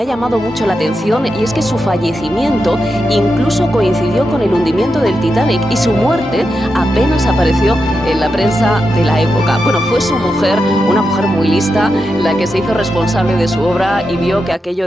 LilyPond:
<<
  \new Staff \with { instrumentName = "Violin section" } { \time 4/4 \key a \minor \tempo 4 = 116 r8 e''8 a''8 g''8 f''16 e''8 d''16 c''16 d''8 e''16 | f''1 | r8 a''8 c'''8 b''8 a''16 g''8 f''16 e''16 f''8 g''16 | a''1 |
\key f \lydian f''4 a''4 d'''4 c'''4 | b''4. a''8 g''4 b''4 | r8 e''8 a''8 g''8 f''16 e''8. d''16 e''8 f''16 | }
  \new Staff \with { instrumentName = "Violin section" } { \time 4/4 \key a \minor << { a'4 c''4 c''4 a'4 | a'4 d''2 d''4 | a'4 a'4 c''2 | c''8 a'4. a'2 |
\key f \lydian a'2. a'4 | b'4 g'4 b'4 b'4 | c''4 c''4 c''2 | } \\ { e'2 a'2 | f'4 d'2 f'8 f'8 | e'2. d'4 | c'4 e'8 e'8 a'4 g'4 |
f'8 f'4. a'4 a'4 | g'4 d'2 e'4 | f'4 f'4 f'2 | } >> }
  \new Staff \with { instrumentName = "Viola section" } { \time 4/4 \key a \minor << { d'8 c'4. c'2 | d'4 f'4 d'8 d'4. | c'4 e'4 e'2 | c'4 c'4 a4 d'4 |
\key f \lydian c'4 c'2 a8 d'8~ | d'4 d'8 e'4. d'4 | c'4 c'4 c'2 | } \\ { a4 e2. | f8 g8 a8 g8 f4 f4 | a8 b8 c'4 c'2 | a4 g4 f8 e4. |
a4 f8 g8 f8 f4. | g8 a8 b4 b8 a8 g4 | f4 f4 f2 | } >> }
  \new Staff \with { instrumentName = "Cello section" } { \clef bass \time 4/4 \key a \minor a,1 | a,1 | a,2. b,4 | c2. b,4 |
\key f \lydian a,2. f,4 | g,1 | a,2. f,4 | }
  \new Staff \with { instrumentName = "Double bass section" } { \clef bass \time 4/4 \key a \minor a,,1 | a,,1 | a,,2. b,,4 | c,2. b,,4 |
\key f \lydian a,,2. f,,4 | g,,1 | a,,2. f,,4 | }
>>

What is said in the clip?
ha llamado mucho la atención y es que su fallecimiento incluso coincidió con el hundimiento del Titanic y su muerte apenas apareció en la prensa de la época. Bueno, fue su mujer, una mujer muy lista, la que se hizo responsable de su obra y vio que aquello